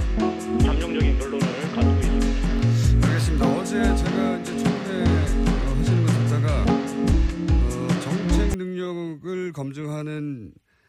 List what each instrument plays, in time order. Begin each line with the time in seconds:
Already playing: tine electric piano A3 E4 F#4
0.00 sub bass F#1, shaker
0.17 tine electric piano A3 E4, ride
0.22 tine electric piano F#4
0.40 shaker
0.54 tine electric piano A#3
0.59 sub bass A#1, tine electric piano C#4, kick, ride, shaker
0.64 tine electric piano G#4
0.81 ride, shaker
1.00 kick, ride
1.21 shaker
1.40 snare, ride, shaker
1.61 snare, shaker
1.76 tine electric piano A#3
1.81 sub bass F2, tine electric piano C#4, ride
1.86 tine electric piano G#4
2.02 sub bass F1, snare, shaker
2.21 ride, shaker
2.42 snare, shaker
2.62 sub bass A#2, ride
2.84 kick, shaker
3.02 snare, ride, shaker
3.24 sub bass A#1, shaker
3.41 tine electric piano A#3 C#4, snare, ride
3.46 tine electric piano G#4
3.65 shaker
3.80 tine electric piano A#3, shaker
3.84 sub bass A#1, tine electric piano C#4, ride
3.90 tine electric piano G#4
4.05 snare, ride, shaker
4.45 ride, shaker
4.65 snare, ride, shaker
4.85 shaker
5.01 tine electric piano A#3
5.05 sub bass F2, tine electric piano C#4, snare, ride
5.10 tine electric piano G#4
5.27 sub bass F1, shaker
5.46 snare, ride, shaker
5.67 shaker
5.87 sub bass A#2, ride
6.08 snare, ride, shaker
6.27 shaker
6.48 sub bass A#1, ride, shaker
6.65 tine electric piano A#3 C#4, snare, ride
6.70 tine electric piano G#4
6.87 shaker
7.04 tine electric piano F3, ride, shaker
7.08 sub bass D1, tine electric piano D4, kick
7.13 tine electric piano E4
7.29 ride, shaker
7.48 kick, ride
7.70 shaker
7.89 snare, ride, shaker
8.10 snare, shaker
8.25 tine electric piano F3
8.29 sub bass A1, tine electric piano D4, ride
8.35 tine electric piano E4
8.50 shaker